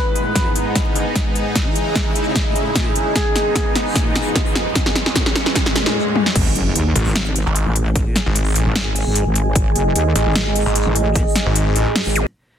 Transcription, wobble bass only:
6.36 6.54 G#1 loud
6.55 6.74 F#1 loud
6.76 6.94 D#2 loud
7.06 7.45 G#1 loud
7.66 8.04 A1 loud
8.66 9.04 G#1 loud
9.06 9.24 G#1 loud
9.26 9.54 G#1 loud
9.55 9.74 G#1 loud
9.75 9.94 F#1 loud
9.95 10.14 D#2 loud
10.26 10.64 G#1 medium
10.86 11.24 A1 loud
12.06 12.27 G#1 medium

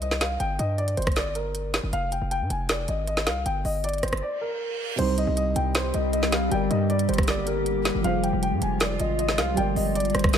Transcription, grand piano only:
0.02 0.19 D#5 medium
0.21 0.38 F5 medium
0.40 0.58 G5 loud
0.59 0.77 D#5 medium
0.78 0.96 D5 medium
0.97 1.15 C5 medium
1.16 1.34 D5 medium
1.35 1.89 A#4 medium
1.93 2.10 F5 medium
2.12 2.30 G5 medium
2.31 2.49 G5 medium
2.50 2.68 G#5 medium
2.69 2.87 D5 medium
2.89 3.06 D#5 medium
3.08 3.25 D#5 medium
3.26 3.44 F5 medium
3.46 3.63 G5 medium
3.65 3.82 D#5 medium
3.84 4.02 D5 medium
4.03 4.21 C5 medium
4.22 4.40 D5 medium
4.41 4.95 A#4 medium
4.99 5.16 C5 medium
5.18 5.35 D#5 medium
5.37 5.54 D#5 medium
5.56 5.73 G5 medium
5.75 5.93 C5 medium
5.94 6.12 D#5 medium
6.13 6.31 D#5 medium
6.32 6.50 F5 medium
6.52 6.69 G5 loud
6.70 6.88 D#5 medium
6.90 7.07 D5 medium
7.09 7.26 C5 medium
7.28 7.45 D5 medium
7.47 8.01 A#4 medium
8.04 8.22 F5 loud
8.23 8.41 G5 medium
8.43 8.60 G5 medium
8.62 8.79 G#5 medium
8.81 8.98 D5 medium
9.00 9.18 D#5 medium
9.19 9.37 D#5 medium
9.38 9.56 F5 medium
9.57 9.75 G5 medium
9.76 9.94 D#5 medium
9.96 10.13 D5 medium
10.14 10.32 C5 medium
10.34 10.38 D5 medium

